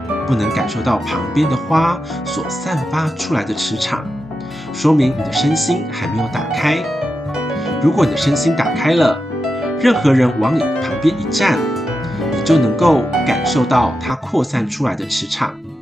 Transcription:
Already playing: E2 E5 E6
0.09 G3 C#4 D5 D6
0.43 G3 C#4 C#5 C#6
0.60 F#4 F#5
0.77 E2
1.00 A#5
1.09 F#3 A#3 C#4 B4 B5
1.43 F#3 A#3 C#4 C#5 C#6
1.76 D2 D5 D6
2.10 F#3 B3 F#4
2.26 C#5 C#6
2.44 F#3 B3 F#4 B4 B5
2.70 A5
2.80 F#2 A#4 A#5
3.19 F#3 C#4 F#4
3.55 F#3 C#4 F#4
3.93 C#2
4.30 F#3 C#4 F#4
4.67 F#3 C#4 F#4
5.02 B1 D5
5.18 E5
5.35 D3 B3 F#4 F#5
5.51 G5
5.69 D3 B3 F#4 F#5
6.03 C#2 A#5
6.18 F#5
6.35 E3 A#3 E4 G#5
6.51 F#5
6.68 E3 A#3 E4 E5
6.84 D#5
7.01 D2 D5
7.34 D3 B3 F#4 B4
7.50 C#5
7.66 D3 B3 F#4 B4
7.98 D2 D5
8.15 C#5
8.32 D3 B3 F#4 D5
8.47 E5
8.65 D3 B3 F#4 F#5
8.97 G2 B4
9.30 D3 B3 G4
9.44 E5
9.62 D3 B3 G4 D5
9.94 A1 F#5
10.28 C3 C4 F#4
10.43 E5
10.61 C3 C4 F#4 D5
10.76 C5
10.91 B1 C#5
11.23 D3 B3 G4
11.39 B4
11.55 D3 B3 G4 A4
11.87 B1 B4
12.19 D3 B3 G4
12.32 C#5
12.49 D3 B3 G4 D5
12.81 D2 D5
13.13 F#3 B3 F#4 F#5
13.29 G5
13.44 F#3 B3 F#4 F#5
13.74 E2 A5
14.06 E3 B3 G4

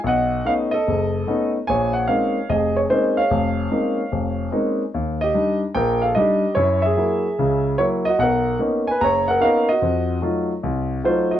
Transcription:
0.04 B1 F#5
0.08 D#5
0.45 A3 B3 C#4 D#4 F5
0.71 A4 D#5
0.87 F#1
1.27 A3 B3 C#4 D#4
1.67 A#1 C#5 G#5
1.93 F#5
2.07 G#3 A#3 C4 C#4 D#4 F5
2.49 F1 G#4 D#5
2.77 C#5
2.90 G#3 A#3 C4 C#4 D#4 C5
3.17 C#5 F5
3.31 F1
3.71 G#3 A#3 C4 C#4 D#4
4.12 F1
4.52 G#3 A#3 C4 C#4 D#4
4.94 D#2
5.21 G4 D#5
5.34 G3 D4 D#4
5.74 A#1 A#4 G5
6.02 A4 F5
6.15 G3 D4 D#4 G4 D#5
6.55 F#2 E4 C#5
6.82 G#4 E5
6.97 F#3 A#3 E4
7.39 C#2 C#3
7.78 F#3 A#3 E4 C#5
8.05 F#4 D#5
8.19 B1 F#5
8.23 A#4
8.59 A#3 B3 C#4 D#4
8.87 B4 G#5
9.01 F#1 C#5 A#5
9.28 A#4 F#5
9.40 A#3 B3 C#4 D#4 F5
9.45 A#4
9.69 F#4 D#5
9.82 F2
10.22 F#3 A3 D#4 F4
10.63 C2
11.04 F#3 A3 D#4 F4 C5
11.31 F#4 D#5

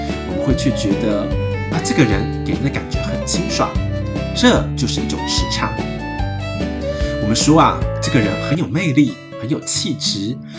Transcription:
Already playing: D2
0.09 D3 A3 D4 F#4 E5, snare, closed hi-hat
0.30 D4 F#4 D5, closed hi-hat
0.50 B1 A2, kick, closed hi-hat
0.70 closed hi-hat
0.91 A1 D3 A3 D4 F#4 B4, snare, closed hi-hat
1.11 D4 F#4 D5, closed hi-hat
1.31 G1 G2 B4, kick, closed hi-hat
1.51 A4, closed hi-hat
1.72 D3 G3 B3 G4, snare, closed hi-hat
1.92 closed hi-hat
2.11 D2 D3, kick, closed hi-hat
2.33 closed hi-hat
2.53 D3 G3 B3 G4, snare, closed hi-hat
2.73 B3 G4, closed hi-hat
2.93 C2 C3 E5, kick, closed hi-hat
3.09 D5
3.15 closed hi-hat
3.22 C5
3.34 E3 G3 C4 E4 E5, snare, closed hi-hat
3.50 D5
3.55 C4 E4, closed hi-hat
3.63 C5
3.75 B1 G2 E5, kick, closed hi-hat
3.90 D5
3.96 closed hi-hat
4.03 C5
4.16 C2 E3 G3 C4 E4 E5, snare, closed hi-hat
4.36 C4 E4, closed hi-hat
4.56 D2 D3, kick, closed hi-hat
4.77 closed hi-hat
4.96 D3 A3 D4 F#4, snare, closed hi-hat
5.17 D4 F#4 B5, closed hi-hat
5.38 B1 A2, kick, closed hi-hat
5.59 A5, closed hi-hat
5.77 A1 D3 A3 D4 F#4 E5, snare, closed hi-hat
5.98 D4 F#4 A5, closed hi-hat
6.18 G1 G2 G5, kick, closed hi-hat
6.40 E5, closed hi-hat
6.59 D2 D3 G3 B3 G4 D5, snare, closed hi-hat
6.79 B3 G4 D5, closed hi-hat
7.00 C2 D3, kick, closed hi-hat
7.21 closed hi-hat
7.40 B1 D3 G3 B3 G4, snare, closed hi-hat
7.60 B3 G4, closed hi-hat
7.81 A1 A2 E4 A4 D5, kick, closed hi-hat
8.02 C#5 E5, closed hi-hat
8.22 E3 A3 C#4 E4, snare, closed hi-hat
8.43 closed hi-hat

